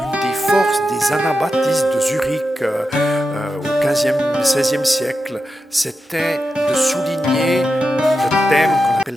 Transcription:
Already playing: D3 C4 D#4
0.07 G5
0.13 G4
0.43 G#5
0.48 G#4
1.01 G#4
1.12 G#4 G5 G#5
1.19 G4
1.51 C4 C5
2.59 C5
2.92 D3 D4 D5
3.63 D4 D5
4.19 D4
4.34 C4 C5
6.19 D4 D5
6.54 D4 D5
6.67 D4
6.73 C4 C5
6.92 D5
7.24 C3 C4
7.28 C5
7.34 C4
7.40 C4
7.47 C4
7.55 C4
7.64 C4
7.81 D4
7.98 D#4 D#5
8.18 G5
8.31 G3 G4 G5
8.76 D#4
9.00 G4

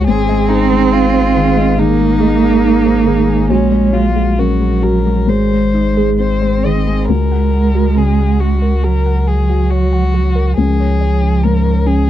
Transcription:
0.07 G#1 G#2 C4 G#4
0.29 G#3 D#5
0.49 D#4 G#4 G#5
0.71 G#3 G#4
0.92 D#4 F4 C5
1.13 G#3 C5
1.35 D#3 G#4
1.56 G#3 D#5
1.78 D#3 A#3 D#4 G#4
1.99 G#3
2.20 G#4 D#5
2.41 G#3 G#4
2.62 D#4
2.84 G#3 C5
3.05 D#3 G#4
3.26 G#3 G#5
3.48 A#1 A#2 G#3 C#4 F#4
3.70 G#3 C#5
3.92 F#3 F4 F#5
4.15 G#3 F#4
4.37 F#3 C#4 F#4 A#4
4.60 G#3 A#4
4.82 F#3 F#4 A#4
5.04 G#3 C#5
5.27 G#1 G#2 G#3 G#4 C5
5.51 G#3
5.73 D#4 D#5
5.97 G#3 G#4
6.19 C4 C5
6.42 G#3 C5
6.65 D#3 G#4 D#5
6.87 G#3 G#5
7.09 C#2 G#3 F#4 A#4
7.32 F#5
7.54 F#5
7.75 F#4
7.96 C#3 G#4
8.19 F#5
8.40 F#4
8.62 A#4
8.83 F#3 F#4 A#4
9.06 F#5
9.27 G#4
9.50 F#4
9.70 F#4 C#5
9.93 F#5
10.14 F#4
10.36 A#4
10.57 C#2 F3 C#4 G#4
10.80 C#5
11.01 C#5
11.23 C#4
11.44 G#2 A#4
11.65 C#5
11.87 C#4 G#4

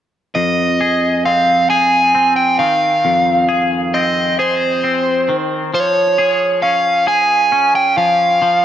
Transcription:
0.35 F2 D#5
0.81 G#4
1.25 C4 F5
1.70 G#4 G#5
2.15 C4
2.36 G5
2.59 D#3 F5
3.05 F2
3.49 G#4
3.94 C4 D#5
4.39 G#4 C5
4.84 C4
5.29 D#3
5.74 F3 C#5
6.18 G#4
6.62 C#4 F5
7.07 G#4 G#5
7.52 C#4
7.75 G5
7.97 F3 F5
8.42 F3

